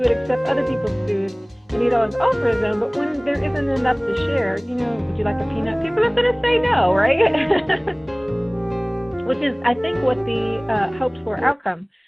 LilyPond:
<<
  \new Staff \with { instrumentName = "Alto flute" } { \time 4/4 \key f \minor \tempo 4 = 146 des''8 c''2 r4. | aes'4 c''8 bes'4 aes'8 f'8 f'8 | g'8 aes'8 bes'8 bes'4. r4 | r8 c'8 des'8 e'8 f'8 aes8 c'8 ees'8 |
cis'8 ees'8 e'8 ees'4 r4 gis'8~ | gis'8 g'4. f'8 r4 a'8~ | a'8 g'4. fis'8 r4 bes'8 | }
  \new Staff \with { instrumentName = "Nylon-string guitar" } { \time 4/4 \key f \minor << { <des' ges' bes'>8 r8 <des' ges' bes'>8 r8 <ges c' ees'>4. r8 | <c' f'>4 r8 <g c' f'>4. <g c' f'>4 | <f bes des'>8 r8 <f bes des'>4 <fes bes ees'>4 r8 <ees aes c'>8~ | <ees aes c'>4 <ees aes c'>4. <ees aes c'>4. |
<ees a cis'>4 r8 <ees a cis'>4 <ees a cis'>4 <cis' gis' c''>8~ | <cis' gis' c''>4 <des' c''>4. <des' aes' c''>4. | <g cis' fis'>8 r8 <g cis'>4 <g cis' fis'>4. <g c' ees'>8 | } \\ { ees2 aes,2 | des2 aes,2 | g,2 ges,2 | f,2 c2 |
f,2 f,2 | bes2 f2 | a,2 e2 | } >> }
  \new Staff \with { instrumentName = "Upright bass" } { \clef bass \time 4/4 \key f \minor ees,4. bes,,8 aes,,8 r4. | des,4. aes,,8 aes,,8 r4. | g,,4. des,8 ges,,8 r4. | f,,2 c,2 |
f,,2 cis,2 | bes,,2 f,2 | a,,2 e,2 | }
  \new DrumStaff \with { instrumentName = "Drums" } \drummode { \time 4/4 <hh bd>8 hh8 <hh ss>8 <hh bd>8 <hh bd ss>8 hh8 hh8 <hh bd>8 | <hh bd ss>8 hh8 hh8 <hh bd ss>8 <hh bd>8 hh8 <hh ss>8 <hh bd>8 | <hh bd>8 hh8 <hh ss>8 <hh bd>8 <hh bd ss>8 hh8 hh8 <hh bd>8 | r4 r4 r4 r4 |
r4 r4 r4 r4 | r4 r4 r4 r4 | r4 r4 r4 r4 | }
>>